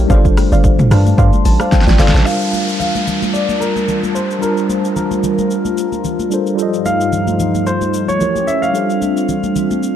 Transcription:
Already playing: A3 E4 G4 A#4 C#5
0.06 G1 G3 D4 D#4 C5 D5, kick, shaker
0.10 A4 C5 F5
0.16 F4
0.25 kick, shaker
0.37 cross-stick, open hi-hat, high conga, shaker
0.52 G1 C5 D5 F5, shaker
0.64 kick, low conga, shaker
0.79 mid tom, high conga, shaker
0.91 G2 C5 D5 F5 A5, cross-stick, open hi-hat, low conga, shaker
1.06 high conga, shaker
1.18 G2 C5 D5 F5 C6, kick, shaker
1.33 high conga, shaker
1.45 A1 A5, open hi-hat, shaker
1.60 C5 D5 F5, cross-stick, high conga, shaker
1.72 G5, kick, snare, low conga, shaker
1.81 snare
1.87 A1 F4 D5, snare, high conga, shaker
1.99 G1 A4 C5 D5 F5, snare, open hi-hat, low conga, shaker
2.08 snare
2.14 A1 C5 A5, snare, shaker
2.22 G3 D4 F4 F5, downlifter, shaker
2.26 G3 F4 A#4 A5
2.41 shaker
2.53 high conga, shaker
2.68 shaker
2.80 F5, low conga, shaker
2.95 high conga, shaker
3.07 low conga, shaker
3.22 high conga, shaker
3.34 D5, shaker
3.49 high conga, shaker
3.60 A#4, shaker
3.76 high conga, shaker
3.88 low conga, shaker
4.03 high conga, shaker
4.15 C5, shaker
4.31 shaker
4.39 G3 D4 F4 A#4, shaker
4.44 A#4 A5
4.53 C5
4.57 shaker
4.69 high conga, shaker
4.85 shaker
4.96 A#4, low conga, shaker
5.11 high conga, shaker
5.24 low conga, shaker
5.39 high conga, shaker
5.51 shaker
5.65 high conga, shaker
5.78 shaker
5.92 high conga, shaker
6.04 low conga, shaker
6.19 high conga, shaker
6.30 G3 D4 F4 A4 C5, shaker
6.47 shaker
6.55 G2 F3 G3 D#4 F4 A4, shaker
6.61 C5 D#5
6.74 shaker
6.86 F5, high conga, shaker
7.01 shaker
7.12 low conga, shaker
7.27 high conga, shaker
7.40 low conga, shaker
7.55 high conga, shaker
7.67 C5, shaker
7.81 high conga, shaker
7.94 shaker
8.08 C#5, high conga, shaker
8.19 A3 C#4 E4 G4 A#4 C#5, low conga, shaker
8.36 high conga, shaker
8.47 E5, shaker
8.62 F5, shaker
8.71 G3 C4 D4 F4 A4, shaker
8.77 C5 F5
8.90 shaker
9.02 high conga, shaker
9.17 shaker
9.29 low conga, shaker
9.44 high conga, shaker
9.56 low conga, shaker
9.71 high conga, shaker
9.83 shaker

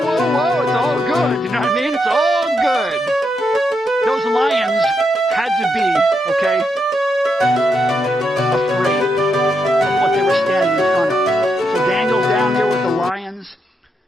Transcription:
0.01 A2 E3 C#4 E4 A4
0.17 B2 D3 B3 F#4 B4
0.34 D3 B3 F#4
0.50 B2 D3 B3 F#4
0.67 B2 D3 B3 F#4
0.82 B2 D3 B3 F#4
0.98 D3 B3 F#4
1.14 B2 D3 B3 F#4
1.30 D3 B3 F#4
1.46 B2 D3 B3 F#4
1.63 D5
1.79 D5
1.94 F#5
2.10 D5
2.42 E5
2.58 F#5
2.74 D5
2.91 D5
3.07 C#5
3.22 B4
3.38 A4
3.54 C#5
3.72 A4
3.86 B4
4.02 A4
4.50 E5
4.62 F#5
4.67 E5
4.84 G5
4.98 E5
5.15 E5
5.30 F#5
5.42 F#5 G5
5.47 G5
5.63 F#5
5.79 F#5
5.95 E5
6.12 D5
6.28 C#5
6.44 E5
6.60 C#5
6.76 D5
6.92 C#5
7.24 E5
7.40 B2 D3 B3 F#4 F#5
7.55 B3 F#4 E5
7.59 D3
7.72 B2 D3 B3 F#4 F#5
7.88 B2 D3 B3 F#4 D5
8.04 B2 D3 B3 F#4 B4
8.20 D3 B3 F#4 C#5
8.36 B2 D3 B3 F#4 D5
8.52 D3 B3 F#4 B4
8.68 B2 D3 B3 F#4 C#5
8.84 G2 D3 B3 G4 D5
9.00 D3 B3 G4 B4
9.17 G2 D3 B3 G4 D5
9.32 G2 D3 B3 G4 D5
9.49 G2 D3 B3 G4 D5
9.64 D3 B3 G4 E5
9.81 G2 D3 B3 G4 F#5
9.97 D3 B3 G4
10.12 G2 D3 B3 G4 G5
10.28 A2 F#3 C#4 F#4 C#5
10.45 F#3 C#4 F#4 C#5
10.60 A2 F#3 C#4 F#4 E5
10.78 A2 F#3 C#4 F#4 C#5
10.94 A2 F#3 C#4 F#4
11.09 F#3 C#4 F#4 D5
11.26 A2 F#3 C#4 F#4 E5
11.43 F#3 C#4 F#4 C#5
11.55 A4 C#5
11.59 A2 F#3 C#4 F#4 A4
11.65 C#5
11.74 B2 D3 B3 F#4 B4
11.91 D3 B3 F#4
12.07 B2 D3 B3 F#4
12.23 B2 D3 B3 F#4
12.39 B2 D3 B3 F#4
12.54 D3 B3 F#4
12.71 B2 D3 B3 F#4
12.88 D3 B3 F#4
13.03 B2 D3 B3 F#4

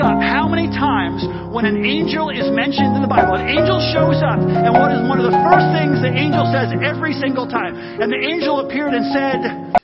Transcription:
0.02 C#2 F5
0.42 G#2
0.82 C#3
1.22 F3
1.62 G#3
2.01 F3
2.40 C#3 C#5
2.78 G#2 G#5
3.16 D#2 F#5
3.57 A#2 D#5
3.96 D#3 C#5
4.37 F#3
4.55 F5
4.75 A#3 F#5
5.14 F#3
5.33 G#5
5.52 D#3 F#5
5.92 A#2
6.32 A#2 F5
6.74 F3
7.14 C#4
7.55 F4
7.98 G#4
8.41 F4 C#5
8.87 C#4 F5
9.11 G#5
9.33 F3 G#5
9.75 F#5

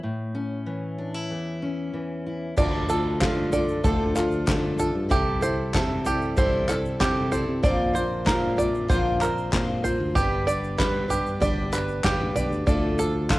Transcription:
Already playing: A3
0.03 A2
0.35 C#4
0.66 E3
0.98 D4
1.14 E4
1.30 E2
1.62 C#4
1.94 E3
2.26 E4
2.57 D2 D3 F3 A3 D4 F4 A4 D5, kick, floor tom, crash, shaker
2.89 F3 A3 D4 F4 A4 D5, shaker
3.20 D3 F3 A3 D4 F4 A4 C5, kick, snare, clap, shaker
3.52 F3 A3 D4 F4 A4 D5, floor tom, shaker
3.68 shaker
3.84 D2 D3 F3 A3 D4 F4 A4 C5, kick, floor tom, shaker
4.15 F3 A3 D4 F4 A4 D5, clap, shaker
4.31 shaker
4.46 D3 F3 A3 D4 F4 A4 D5, kick, snare, clap, shaker
4.78 F3 A3 D4 F4 A4 D5, floor tom, shaker
4.95 G2
5.09 C2 C3 E3 G3 C4 E4 G4 A4 E5, kick, floor tom, shaker
5.41 G3 C4 E4 A4 C5 E5, shaker
5.73 C3 G3 C4 E4 A4 E5, kick, snare, clap, shaker
6.04 G3 C4 E4 G4 A4 D5, floor tom, shaker
6.22 shaker
6.37 C2 C3 E3 G3 C4 E4 A4 C5 D5, kick, floor tom, shaker
6.68 G3 C4 E4 A4 D5, clap, shaker
6.85 shaker
6.99 C3 G3 C4 E4 G4 A4 G5, kick, snare, clap, shaker
7.31 G3 C4 E4 A4 C5 D5, floor tom, shaker
7.49 C3
7.63 A#1 A#2 D3 F3 A#3 C4 D4 F4 A#4 C5 D5, kick, floor tom, shaker
7.94 F3 A#3 C4 D4 F4 A#4 C5, shaker
8.25 A#2 F3 A#3 C4 D4 F4 A#4 C5, kick, snare, clap, shaker
8.29 A#4 F5
8.57 F3 A#3 C4 D4 F4 A#4 C5 D5 E5, floor tom, shaker
8.75 shaker
8.88 A#1 A#2 D3 F3 A#3 C4 D4 F4 A#4 C5, kick, floor tom, shaker
9.20 F3 A#3 C4 D4 F4 A#4 C5 D5, clap, shaker
9.38 shaker
9.51 A#2 F3 A#3 C4 D4 F4 A#4 C5, kick, snare, clap, shaker
9.83 F3 A#3 C4 D4 F4 A#4 C5, floor tom, shaker
10.00 D2
10.15 G1 G2 G3 B3 D4 G4 B4 D5, kick, floor tom, shaker
10.46 G3 B3 D4 G4 B4 D5, shaker
10.64 shaker
10.77 G2 G3 B3 D4 G4 B4 D5, kick, snare, clap, shaker
11.08 G3 B3 D4 G4 B4 D5, floor tom, shaker
11.26 shaker
11.40 G1 G3 B3 D4 G4 B4 D5, kick, floor tom, shaker
11.72 G3 B3 D4 G4 B4 D5, clap, shaker
11.88 shaker
12.04 G1 G3 B3 D4 G4 B4 F5, kick, snare, clap, shaker
12.20 A1
12.35 B1 G3 B3 D4 G4 B4 D5, floor tom, shaker
12.50 D2, shaker
12.66 D2 D3 F3 A3 D4 F4 A4 D5, kick, floor tom, shaker
12.98 F3 A3 D4 F4 A4 C5, shaker
13.30 D3 F3 A3 D4 F4 A4 D5, kick, snare, clap, shaker

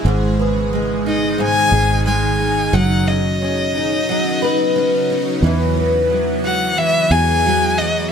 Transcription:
Already playing: C#3 G#3 C#4 E4 G#4
0.04 G#1 G#2 B2 D#3 D#4
0.39 B3
0.73 G#3
1.06 D#4 D#5
1.38 G#2 G#5
1.72 G#1 G#4
2.06 G#3 G#5
2.39 D#4
2.73 F#1 C#3 F#3 B3 D#4 F#4 F#5
3.07 C#4 D#5
3.42 C#4
3.75 D#4
4.09 F#3
4.42 B4
4.76 C#4
5.10 D#4
5.43 E2 E3 G#3 B3
5.77 B3
6.10 F#3
6.44 F#4 F#5
6.77 E3 E5
7.11 E2 G#4 G#5
7.46 F#3
7.78 F#4 D#5

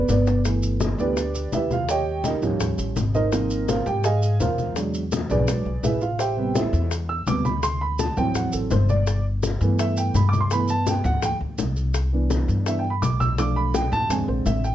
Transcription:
0.09 G1 B3 B4 D5, low bongo, high conga, maracas
0.27 low bongo, high conga, maracas
0.45 E3 A3 B3, high bongo, maracas
0.63 high conga, maracas
0.80 high bongo, high conga, maracas
0.98 D2 E3 A3 B3 D4 G4 B4 D5, high bongo, high conga, maracas
1.16 high bongo, high conga, maracas
1.34 high bongo, high conga, maracas
1.52 D#2 E4 G4 B4 E5, high bongo, low bongo, high conga, maracas
1.71 F4 F5, high bongo, high conga, maracas
1.89 G4 C#5 D#5 G5, high bongo, high conga, maracas
2.06 high conga
2.24 D#4 G4 A#4 D#5, high bongo, high conga, maracas
2.42 D#2 F3 G3 C#4, high bongo, high conga, low conga, maracas
2.60 high bongo, high conga, low conga, maracas
2.78 A1, high bongo, high conga, maracas
2.96 G#1, high bongo, low bongo, high conga, maracas
3.14 D#4 A#4 C5 D#5, high bongo, high conga, maracas
3.32 F3 A#3 C4, high bongo, high conga, maracas
3.50 high conga, maracas
3.69 F4 A#4 C5 F5, high bongo, high conga, maracas
3.86 G#2 G4 G5, high bongo, high conga, maracas
4.04 G#4 D#5 F5 G#5, high bongo, high conga, maracas
4.22 high bongo, high conga, maracas
4.40 E2 F4 A#4 C5 F5, high bongo, low bongo, high conga, maracas
4.58 high bongo, high conga, maracas
4.76 F#3 G#3 D4, high bongo, high conga, maracas
4.94 high conga, maracas
5.12 high bongo, high conga, maracas
5.29 B1 D4 G#4 B4 D5, high bongo, high conga, low conga, maracas
5.48 F#3 G#3 D4, high bongo, high conga, maracas
5.65 B1, high bongo, high conga
5.83 A1 E4 G#4 B4 E5, high bongo, low bongo, high conga, maracas
6.01 F4 F5, high bongo, maracas
6.19 G4 C5 E5 G5, high bongo, high conga, maracas
6.37 C3 G3 B3, high conga
6.55 E4 A4 C5 E5, high bongo, high conga, maracas
6.73 E2, high bongo, high conga, maracas
6.91 high bongo, high conga, maracas
7.09 E6, high bongo, high conga
7.27 D2 C3 G3 B3 D6, high bongo, low bongo, high conga, maracas
7.45 B5, high bongo, high conga, maracas
7.63 C6, high bongo, high conga, maracas
7.81 B5, high conga
7.99 A5, high bongo, high conga, maracas
8.17 D2 E3 F#3 C4 G5, high bongo, high conga, low conga, maracas
8.35 F#5, high bongo, high conga, low conga, maracas
8.53 A1 A4, high bongo, high conga, maracas
8.71 G1 C5, high bongo, low bongo, high conga, maracas
8.89 D5, high bongo, high conga, maracas
9.07 high bongo, high conga, maracas
9.25 high conga
9.43 high bongo, high conga, maracas
9.61 G2 E3 A3 B3, high bongo, high conga, maracas
9.79 E5, high bongo, high conga, maracas
9.97 G5, high bongo, high conga, maracas
10.14 G2 B5, high bongo, low bongo, high conga, maracas
10.29 D6
10.33 high bongo, high conga, maracas
10.41 C6
10.51 E3 A3 B3 B5, high bongo, high conga, maracas
10.68 A5, high conga, maracas
10.87 G5, high bongo, high conga, maracas
11.04 D2 F#5, high bongo, high conga, low conga, maracas
11.22 G5, high bongo, high conga, low conga, maracas
11.41 D2, high bongo, high conga
11.58 C2, high bongo, low bongo, high conga, maracas
11.76 high bongo, maracas
11.94 high bongo, high conga, maracas
12.13 E3 B3 D4, high conga
12.30 high bongo, high conga, maracas
12.48 G2, high bongo, high conga, maracas
12.66 E3 B3 D4 E5, high bongo, high conga, maracas
12.79 G5
12.84 high bongo, high conga
12.90 B5
13.02 B1 D6, high bongo, low bongo, high conga, maracas
13.20 E6, high bongo, high conga, maracas
13.38 F3 A3 D4 D6, high bongo, high conga, maracas
13.56 B5, high conga
13.74 G5, high bongo, high conga, maracas
13.92 E2 A5, high bongo, high conga, low conga, maracas
14.10 D3 G#3 C4 G#5, high bongo, high conga, low conga, maracas
14.28 A#1 C5, high bongo, high conga
14.46 A1 E5, high bongo, low bongo, high conga, maracas
14.64 G5, high bongo, maracas

